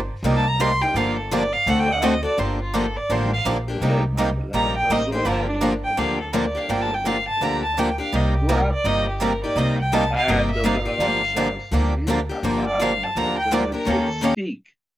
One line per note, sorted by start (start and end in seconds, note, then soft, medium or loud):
0.23 0.80 C2 loud
0.23 0.44 C3 medium
0.23 0.44 G3 medium
0.23 0.44 A#3 medium
0.23 0.44 D#4 medium
0.23 0.44 G4 medium
0.36 0.49 A5 loud
0.48 0.62 A#5 loud
0.60 0.70 C3 medium
0.60 0.70 G3 medium
0.60 0.70 A#3 medium
0.60 0.70 D#4 loud
0.60 0.71 G4 loud
0.60 0.83 C6 loud
0.81 0.95 A#3 medium
0.81 0.95 D#4 medium
0.81 0.95 G4 medium
0.81 0.98 G5 medium
0.94 1.52 G1 loud
0.94 1.16 D3 medium
0.94 1.16 F3 medium
0.94 1.16 A#3 medium
0.94 1.16 D4 medium
0.94 1.17 G4 medium
0.94 1.16 F5 medium
1.17 1.34 A4 medium
1.31 1.42 D3 medium
1.31 1.42 F3 loud
1.31 1.42 A#3 loud
1.31 1.42 D4 medium
1.31 1.43 G4 loud
1.31 1.54 D5 medium
1.53 1.71 F5 loud
1.66 2.24 D2 loud
1.66 1.87 D3 medium
1.66 1.88 A3 medium
1.66 1.87 C4 medium
1.66 1.88 F#4 medium
1.66 1.88 A4 medium
1.66 1.81 F#5 medium
1.79 1.94 G5 loud
1.92 2.05 F#5 medium
2.02 2.13 D3 medium
2.02 2.13 A3 medium
2.02 2.13 C4 loud
2.02 2.14 F#4 loud
2.02 2.14 A4 loud
2.02 2.24 D#5 medium
2.23 2.38 C4 soft
2.23 2.38 F#4 medium
2.23 2.37 A4 medium
2.23 2.40 D5 medium
2.37 2.95 G1 medium
2.37 2.58 D3 medium
2.37 2.58 F3 medium
2.37 2.59 A#3 medium
2.37 2.59 D4 medium
2.37 2.59 G4 medium
2.37 2.60 C5 medium
2.62 2.77 F4 medium
2.74 2.85 D3 medium
2.74 2.85 F3 medium
2.74 2.85 A#3 medium
2.74 2.85 D4 loud
2.74 2.85 G4 loud
2.74 2.98 A4 medium
2.97 3.14 D5 medium
3.09 3.40 A1 medium
3.09 3.30 D3 medium
3.09 3.30 F3 medium
3.09 3.31 A#3 medium
3.09 3.31 D4 medium
3.09 3.31 G4 medium
3.09 3.33 C5 medium
3.33 3.41 F5 loud
3.45 3.76 A#1 medium
3.45 3.57 D3 medium
3.45 3.56 F3 medium
3.45 3.57 A#3 medium
3.45 3.57 D4 medium
3.45 3.57 G4 loud
3.68 3.81 A#3 soft
3.68 3.82 D4 medium
3.68 3.81 G4 medium
3.81 4.39 C2 medium
3.81 4.02 C3 medium
3.81 4.02 G3 medium
3.81 4.03 A#3 medium
3.81 4.03 D#4 medium
3.81 4.03 G4 medium
4.18 4.29 C3 medium
4.18 4.29 G3 medium
4.18 4.29 A#3 loud
4.18 4.29 D#4 medium
4.18 4.29 G4 loud
4.53 4.84 A#1 medium
4.53 4.74 C3 medium
4.53 4.74 G3 medium
4.53 4.74 A#3 medium
4.53 4.74 D#4 medium
4.53 4.75 G4 medium
4.53 4.74 A#5 medium
4.77 4.93 G5 loud
4.89 5.20 A1 medium
4.89 5.01 C3 medium
4.89 5.01 G3 medium
4.89 5.01 A#3 medium
4.89 5.01 D#4 medium
4.89 5.01 G4 loud
4.89 5.12 D#5 medium
5.12 5.25 A#3 medium
5.12 5.26 D#4 medium
5.12 5.25 G4 medium
5.12 5.29 C5 medium
5.25 5.83 G1 medium
5.25 5.46 D3 medium
5.25 5.46 F3 medium
5.25 5.46 A#3 medium
5.25 5.46 D4 medium
5.25 5.47 G4 medium
5.25 5.47 A#4 medium
5.48 5.56 D4 medium
5.61 5.72 D3 medium
5.61 5.73 F3 medium
5.61 5.73 A#3 medium
5.61 5.73 D4 medium
5.61 5.73 G4 loud
5.84 6.00 G5 medium
5.97 6.55 D2 medium
5.97 6.18 D3 medium
5.97 6.18 F3 medium
5.97 6.18 A#3 medium
5.97 6.18 D4 medium
5.97 6.18 G4 medium
5.97 6.20 F5 medium
6.21 6.37 A4 medium
6.33 6.44 D3 loud
6.33 6.44 F3 medium
6.33 6.45 A#3 medium
6.33 6.44 D4 medium
6.33 6.45 G4 loud
6.33 6.59 D5 medium
6.55 6.68 A#3 medium
6.55 6.69 D4 medium
6.55 6.68 G4 medium
6.55 6.71 F5 medium
6.69 7.26 G1 medium
6.69 6.89 D3 medium
6.69 6.90 F3 medium
6.69 6.90 A#3 medium
6.69 6.90 D4 medium
6.69 6.90 G4 medium
6.69 6.83 G5 medium
6.82 6.96 A5 loud
6.94 7.09 G5 medium
7.06 7.16 D3 medium
7.06 7.16 F3 medium
7.06 7.17 A#3 medium
7.06 7.17 D4 medium
7.06 7.17 G4 medium
7.06 7.28 F5 medium
7.28 7.45 A5 loud
7.41 7.98 D2 medium
7.41 7.62 D3 medium
7.41 7.62 F3 medium
7.41 7.62 A#3 medium
7.41 7.62 D4 medium
7.41 7.63 G4 medium
7.41 7.62 A#5 medium
7.63 7.80 A5 medium
7.78 7.88 D3 medium
7.78 7.88 F3 medium
7.78 7.88 A#3 medium
7.78 7.89 D4 medium
7.78 7.89 G4 medium
7.78 7.99 G5 medium
7.98 8.12 A#3 soft
7.98 8.13 D4 medium
7.98 8.12 G4 medium
7.98 8.17 F5 medium
8.13 8.70 C2 medium
8.13 8.33 C3 medium
8.13 8.34 G3 medium
8.13 8.34 A#3 medium
8.13 8.34 D#4 medium
8.13 8.34 G4 medium
8.13 8.36 D#5 medium
8.37 8.53 G4 medium
8.49 8.60 C3 medium
8.49 8.60 G3 medium
8.49 8.60 A#3 medium
8.49 8.60 D#4 medium
8.49 8.60 G4 medium
8.49 8.72 A#4 medium
8.73 8.88 D5 medium
8.84 9.42 G1 medium
8.84 9.05 C3 medium
8.84 9.05 G3 medium
8.84 9.06 A#3 medium
8.84 9.05 D#4 medium
8.84 9.06 G4 medium
8.84 9.07 D#5 loud
9.09 9.24 G4 soft
9.21 9.32 C3 medium
9.21 9.32 G3 medium
9.21 9.32 A#3 medium
9.21 9.32 D#4 medium
9.21 9.32 G4 loud
9.21 9.43 A#4 medium
9.44 9.57 A#3 soft
9.44 9.57 D#4 medium
9.44 9.57 G4 medium
9.44 9.59 D5 medium
9.55 10.13 C2 medium
9.55 9.77 C3 medium
9.55 9.78 G3 medium
9.55 9.78 A#3 medium
9.55 9.78 D#4 medium
9.55 9.78 G4 medium
9.55 9.78 D#5 medium
9.79 9.95 G5 medium
9.92 10.03 C3 medium
9.92 10.03 G3 medium
9.92 10.03 A#3 loud
9.92 10.03 D#4 medium
9.92 10.03 G4 loud
9.92 10.14 A5 loud
10.17 10.31 F5 medium
10.28 10.85 G1 medium
10.28 10.49 C3 medium
10.28 10.49 G3 medium
10.28 10.49 A#3 medium
10.28 10.49 D#4 medium
10.28 10.49 G4 medium
10.28 10.50 D#5 medium
10.51 10.67 E5 loud
10.64 10.75 C3 medium
10.64 10.75 G3 medium
10.64 10.75 A#3 medium
10.64 10.75 D#4 medium
10.64 10.75 G4 loud
10.64 10.86 F5 medium
10.85 10.99 A#3 soft
10.85 11.00 D#4 medium
10.85 10.99 G4 medium
10.85 11.69 F5 loud
10.98 11.56 G1 medium
10.98 11.21 D3 medium
10.98 11.21 F3 medium
10.98 11.21 A#3 medium
10.98 11.21 D4 medium
10.98 11.21 G4 medium
11.36 11.47 D3 medium
11.36 11.47 F3 medium
11.36 11.47 A#3 medium
11.36 11.47 D4 loud
11.36 11.48 G4 loud
11.71 12.29 D2 medium
11.71 11.92 D3 medium
11.71 11.92 F3 medium
11.71 11.93 A#3 medium
11.71 11.93 D4 medium
11.71 11.93 G4 medium
12.07 12.18 D3 medium
12.07 12.18 F3 loud
12.07 12.19 A#3 medium
12.07 12.19 D4 medium
12.07 12.19 G4 loud
12.29 12.43 A#3 soft
12.29 12.43 D4 medium
12.29 12.43 G4 medium
12.43 13.01 G1 medium
12.43 12.64 D3 medium
12.43 12.64 F3 medium
12.43 12.64 A#3 medium
12.43 12.64 D4 medium
12.43 12.65 G4 medium
12.67 12.84 D5 medium
12.80 12.90 D3 medium
12.80 12.91 F3 medium
12.80 12.91 A#3 medium
12.80 12.91 D4 loud
12.80 12.91 G4 medium
12.80 13.05 F5 medium
13.04 13.19 A5 medium
13.15 13.73 D2 medium
13.15 13.36 D3 medium
13.15 13.37 F3 medium
13.15 13.37 A#3 medium
13.15 13.37 D4 medium
13.15 13.37 G4 medium
13.15 13.38 A#5 loud
13.38 13.55 G5 loud
13.51 13.62 D3 medium
13.51 13.62 F3 medium
13.51 13.62 A#3 medium
13.51 13.62 D4 medium
13.51 13.63 G4 loud
13.51 13.74 D5 medium
13.72 13.85 A#3 medium
13.72 13.87 D4 medium
13.72 13.86 G4 medium
13.72 13.91 A#4 medium
13.85 14.35 D#2 loud
13.85 14.07 D#3 medium
13.85 14.07 A#3 medium
13.85 14.07 C#4 medium
13.85 14.08 G4 medium
13.85 14.08 A#4 medium
13.89 14.35 A4 medium
14.21 14.33 D#3 medium
14.21 14.33 A#3 loud
14.21 14.34 C#4 loud
14.21 14.34 G4 loud
14.21 14.34 A#4 medium